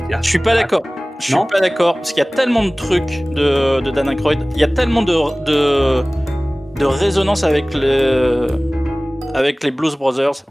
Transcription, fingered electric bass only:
0.11 0.57 E1 medium
2.57 2.80 G#1 loud
2.82 2.94 G#1 loud
2.95 3.77 D#2 loud
3.81 4.15 G#1 medium
4.18 4.29 G#1 medium
4.31 4.53 B1 medium
4.56 4.78 C#2 loud
4.80 4.91 C#2 loud
4.92 5.74 G#1 loud
5.78 6.12 C#2 medium
6.16 6.27 C#2 medium
6.27 6.50 C#2 medium
6.52 6.75 G#1 loud
6.76 6.88 G#1 loud
6.88 7.70 D#2 loud
7.74 8.09 G#1 medium
8.12 8.23 G#1 medium
8.24 8.47 G#1 medium
8.49 8.71 C#2 loud
8.73 8.84 C#2 loud
8.85 9.40 G#1 loud

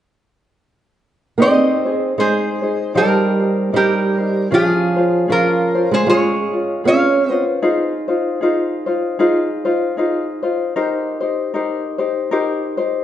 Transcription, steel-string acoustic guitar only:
1.38 2.12 C4 medium
2.18 2.91 G#3 medium
2.95 3.69 G3 medium
3.74 4.47 G3 medium
4.52 5.25 F3 medium
5.30 5.87 F3 medium
5.91 6.05 G#3 medium
6.07 6.81 G#3 medium
6.85 7.30 C#4 medium
7.30 7.43 B3 medium

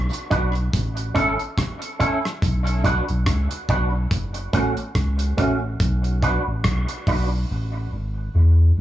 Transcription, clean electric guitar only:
0.30 0.49 D4 medium
0.30 0.49 F#4 medium
0.30 0.50 B4 medium
1.14 1.33 C#4 loud
1.14 1.33 E4 loud
1.14 1.34 A4 loud
1.38 muted clean electric guitar stroke medium
1.99 2.18 C#4 medium
1.99 2.18 E4 medium
1.99 2.18 A4 loud
2.84 3.02 D4 medium
2.84 3.03 F#4 medium
2.84 3.03 B4 medium
3.69 3.87 D4 medium
3.69 3.88 F#4 medium
3.69 3.88 B4 medium
4.53 4.71 A3 loud
4.53 4.72 C#4 loud
4.53 4.72 F#4 loud
4.78 muted clean electric guitar stroke soft
5.37 5.56 A3 medium
5.37 5.56 C#4 medium
5.37 5.56 F#4 medium
6.22 6.41 D4 medium
6.22 6.41 F#4 medium
6.22 6.41 B4 medium
7.08 7.25 D4 medium
7.08 7.26 F#4 medium
7.08 7.26 B4 medium

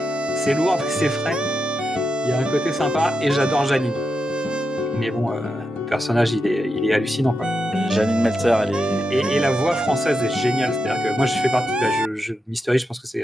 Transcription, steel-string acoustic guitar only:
0.00 1.95 D3 medium
0.00 0.45 A3 medium
0.00 0.46 C4 medium
0.00 0.28 F#4 medium
0.28 0.79 F#4 medium
0.45 1.44 A3 medium
0.45 1.45 C4 medium
0.80 1.27 F#4 medium
0.95 1.95 A2 medium
1.27 1.78 F#4 medium
1.44 2.45 A3 medium
1.44 1.98 C4 medium
1.79 1.96 F#4 medium
1.95 3.94 D3 medium
1.95 2.29 F#4 medium
2.30 2.79 F#4 medium
2.45 3.44 A3 medium
2.45 3.45 C4 medium
2.79 3.29 F#4 medium
2.95 3.94 A2 medium
3.29 3.77 F#4 medium
3.45 4.44 A3 medium
3.45 3.98 C4 medium
3.77 3.95 F#4 medium
3.95 5.91 D3 medium
3.95 4.29 F#4 medium
4.29 4.77 F#4 medium
4.44 5.43 A3 medium
4.44 5.43 C4 medium
4.77 5.26 F#4 medium
4.93 5.92 A2 medium
5.27 5.75 F#4 medium
5.44 5.91 A3 medium
5.44 5.91 C4 medium
5.76 5.90 F#4 medium
5.92 7.41 D3 medium
5.92 6.26 F#4 medium
6.27 6.75 F#4 medium
6.44 7.89 A3 medium
6.44 7.89 C4 medium
6.76 7.23 F#4 medium
6.91 7.90 A2 medium
7.24 7.88 F#4 medium
7.41 7.72 E3 medium
7.73 7.90 F#3 medium
7.91 8.88 G2 medium
7.91 9.23 D4 medium
8.24 8.72 F4 medium
8.39 9.36 D3 medium
8.39 9.37 B3 medium
8.73 9.86 F4 medium
8.89 9.86 G2 medium
9.23 9.69 D4 medium
9.38 9.85 D3 medium
9.38 9.85 B3 medium
9.70 9.87 D4 medium
9.87 11.84 D3 medium
9.87 10.35 A3 medium
9.87 10.36 C4 medium
9.87 10.19 F#4 medium
10.19 10.68 F#4 medium
10.35 11.34 A3 medium
10.35 11.36 C4 medium
10.68 11.17 F#4 medium
10.84 11.83 A2 medium
11.18 11.68 F#4 medium
11.35 12.05 A3 medium
11.35 11.87 C4 medium
11.68 11.84 F#4 medium
11.84 12.05 D3 medium
11.84 12.05 F#4 medium

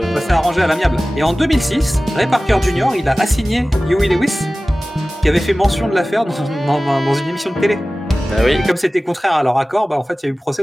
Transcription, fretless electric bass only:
0.03 0.12 F2 medium
0.30 0.39 D#2 medium
0.44 muted fretless electric bass stroke soft
0.58 0.67 F2 medium
0.85 1.00 D#2 medium
0.98 1.18 C#2 medium
1.26 1.45 A#1 medium
1.53 1.72 C2 medium
1.81 2.00 C2 medium
2.08 muted fretless electric bass stroke soft
2.21 2.31 C3 medium
2.49 2.58 A#2 medium
2.63 muted fretless electric bass stroke soft
2.76 2.86 C3 medium
3.03 3.13 C2 medium
3.31 3.41 D2 medium
3.45 3.54 C2 medium
3.58 3.68 D2 medium
3.73 3.92 D#2 medium
4.00 4.19 D#2 medium
4.27 muted fretless electric bass stroke soft
4.40 4.50 D#3 medium
4.68 4.78 D#2 medium
4.82 muted fretless electric bass stroke soft
4.95 5.05 D#3 medium
5.23 5.37 F2 medium
5.37 5.56 D#2 medium
5.65 5.84 C2 medium
8.11 8.30 F1 medium
8.52 8.61 F1 medium

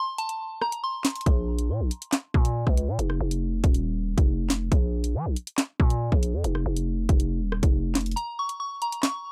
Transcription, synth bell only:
0.00 0.17 C6 medium
0.18 0.59 A5 medium
0.62 0.82 A#5 medium
0.84 1.24 C6 medium
8.16 8.37 A#5 medium
8.39 8.59 C#6 medium
8.60 8.80 C#6 medium
8.82 9.02 A#5 medium
9.03 9.31 C#6 medium

